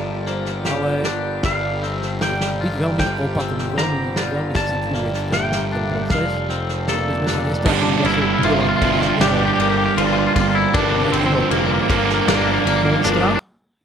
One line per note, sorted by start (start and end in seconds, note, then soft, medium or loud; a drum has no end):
0.00 1.40 G1 medium
0.00 1.82 G2 medium
0.00 1.44 F3 medium
0.00 4.52 G3 medium
0.00 0.26 A#3 soft
0.00 1.04 D4 medium
0.00 1.40 F4 medium
0.00 1.41 A4 medium
0.00 1.41 A#4 medium
0.00 0.27 D5 medium
0.00 1.01 D5 medium
0.00 7.62 G5 medium
0.26 1.44 A#3 medium
0.26 0.66 C5 medium
0.26 snare soft
0.46 snare soft
0.65 2.64 G4 medium
0.65 1.43 D5 medium
0.65 snare medium
1.04 1.44 D4 medium
1.04 snare medium
1.43 4.52 G1 medium
1.43 2.21 G3 medium
1.43 4.53 G4 medium
1.43 4.53 C5 medium
1.43 1.83 D5 medium
1.43 4.52 F5 medium
1.43 1.96 F5 medium
1.43 kick medium
1.43 snare medium
1.83 3.37 C4 soft
1.83 2.22 C5 medium
1.83 snare soft
1.96 2.19 E5 medium
2.02 snare soft
2.21 2.99 G3 medium
2.21 3.00 D5 medium
2.21 2.96 G5 medium
2.21 snare medium
2.41 snare medium
2.61 4.16 F4 medium
2.99 4.56 G3 medium
2.99 3.76 C5 medium
2.99 3.77 G5 medium
2.99 kick medium
2.99 snare medium
3.39 4.56 C4 medium
3.39 snare soft
3.58 snare soft
3.77 4.56 G4 medium
3.77 4.17 C5 medium
3.77 4.56 A#5 medium
3.77 snare medium
4.16 4.58 F4 medium
4.16 4.53 D5 medium
4.16 snare medium
4.54 6.08 G1 medium
4.54 6.11 G2 medium
4.54 6.09 G3 medium
4.54 7.62 F4 medium
4.54 7.62 A4 medium
4.54 6.09 A#4 medium
4.54 5.33 D5 medium
4.54 5.30 A5 medium
4.54 kick medium
4.54 snare medium
4.94 6.11 A#3 medium
4.94 snare soft
5.14 snare soft
5.32 6.10 F3 medium
5.32 6.11 E5 medium
5.32 6.11 G5 medium
5.32 snare medium
5.52 snare medium
5.72 6.11 D4 medium
6.10 7.66 F1 medium
6.10 7.66 F3 medium
6.10 7.64 F3 medium
6.10 6.49 D5 medium
6.10 7.64 D5 medium
6.10 6.85 F5 medium
6.10 kick medium
6.10 snare medium
6.49 7.66 C4 medium
6.49 6.88 C5 medium
6.49 snare soft
6.69 snare soft
6.88 7.68 A#3 medium
6.88 7.66 A4 medium
6.88 7.65 D5 medium
6.88 snare medium
7.27 7.66 D4 medium
7.27 snare medium
7.66 7.95 G1 medium
7.66 9.59 G2 medium
7.66 8.79 G2 medium
7.66 8.80 D3 medium
7.66 13.39 F3 medium
7.66 8.80 G3 loud
7.66 8.82 A#3 loud
7.66 7.74 D4 medium
7.66 8.81 D4 loud
7.66 13.39 A#4 medium
7.66 13.39 D5 medium
7.66 10.71 G5 medium
7.66 kick loud
7.66 crash loud
7.75 7.81 D4 medium
7.82 7.90 D4 medium
7.91 7.97 D4 medium
7.98 8.06 D4 medium
8.04 8.34 G1 medium
8.04 9.97 D3 medium
8.04 8.13 E4 medium
8.04 8.43 F6 medium
8.04 ride medium
8.13 8.20 E4 medium
8.21 8.26 E4 medium
8.27 8.33 E4 medium
8.34 8.41 E4 medium
8.42 8.72 G1 medium
8.42 9.58 A#3 medium
8.42 8.52 F4 medium
8.42 9.20 E5 medium
8.42 ride loud
8.52 8.60 F4 medium
8.61 8.68 F4 medium
8.69 8.76 F4 medium
8.77 8.84 F4 medium
8.81 9.11 G1 medium
8.81 10.72 G2 medium
8.81 10.73 D3 medium
8.81 9.97 F3 medium
8.81 10.72 G3 medium
8.81 10.72 A#3 medium
8.81 10.71 D4 medium
8.81 8.92 F4 medium
8.81 kick medium
8.81 ride medium
8.93 8.99 F4 medium
9.00 9.07 F4 medium
9.00 snare soft
9.08 9.16 F4 medium
9.20 9.49 G1 medium
9.20 10.74 D4 medium
9.20 9.29 G4 loud
9.20 9.59 D5 medium
9.20 snare loud
9.20 ride loud
9.29 9.37 G4 medium
9.37 9.45 G4 medium
9.45 9.53 G4 medium
9.53 9.61 G4 medium
9.58 9.88 G1 medium
9.58 10.35 A#3 medium
9.58 9.69 G4 medium
9.58 9.97 A#4 medium
9.58 ride medium
9.70 9.77 G4 medium
9.78 9.85 G4 medium
9.86 9.94 G4 medium
9.97 10.26 G1 medium
9.97 10.78 F3 medium
9.97 10.05 F4 medium
9.97 10.74 D5 medium
9.97 ride loud
10.05 10.12 F4 medium
10.13 10.18 F4 medium
10.19 10.26 F4 medium
10.27 10.34 F4 medium
10.35 10.65 G1 medium
10.35 10.74 A#3 medium
10.35 10.40 F4 medium
10.35 kick medium
10.35 ride medium
10.41 10.48 F4 medium
10.50 10.57 F4 medium
10.55 10.75 E4 loud
10.74 11.03 G1 loud
10.74 11.87 G2 medium
10.74 12.66 G2 medium
10.74 11.87 D3 medium
10.74 11.90 F3 loud
10.74 11.88 A#3 loud
10.74 10.82 D4 loud
10.74 11.88 D4 loud
10.74 11.12 A#4 loud
10.74 13.39 A#5 medium
10.74 kick loud
10.74 ride loud
10.83 10.89 D4 medium
10.89 10.97 D4 medium
10.98 11.05 D4 medium
11.05 11.12 D4 medium
11.12 11.42 G1 medium
11.12 13.04 D3 medium
11.12 11.19 C4 medium
11.12 11.89 C5 medium
11.12 ride medium
11.19 11.25 C4 medium
11.26 11.33 C4 medium
11.35 11.41 C4 medium
11.41 11.48 C4 medium
11.51 11.80 F1 medium
11.51 11.58 A#3 medium
11.51 12.65 A#3 medium
11.51 ride loud
11.58 11.66 A#3 medium
11.66 11.73 A#3 medium
11.74 11.81 A#3 medium
11.82 11.90 A#3 medium
11.89 12.19 G1 loud
11.89 13.39 G2 medium
11.89 13.39 D3 medium
11.89 13.03 F3 medium
11.89 13.39 F3 medium
11.89 13.39 A#3 medium
11.89 11.97 A#3 medium
11.89 13.39 D4 medium
11.89 12.28 A#4 medium
11.89 kick loud
11.89 ride medium
11.97 12.05 A#3 medium
12.05 12.13 A#3 medium
12.09 snare soft
12.14 12.21 A#3 medium
12.21 12.28 A#3 medium
12.28 12.57 G1 loud
12.28 12.36 A#3 medium
12.28 13.39 D4 medium
12.28 13.04 D5 medium
12.28 snare loud
12.28 ride loud
12.37 12.44 A#3 medium
12.44 12.52 A#3 medium
12.53 12.60 A#3 medium
12.61 12.68 A#3 medium
12.65 12.95 G1 medium
12.65 13.39 A#3 medium
12.65 12.76 A#3 medium
12.65 ride medium
12.76 12.84 A#3 medium
12.85 12.92 A#3 medium
12.92 13.00 A#3 medium
13.04 13.34 G1 medium
13.04 13.39 F3 medium
13.04 13.11 D4 medium
13.04 13.39 A#4 medium
13.04 ride loud
13.12 13.20 D4 medium
13.21 13.27 D4 medium
13.28 13.35 D4 medium
13.35 13.39 D4 medium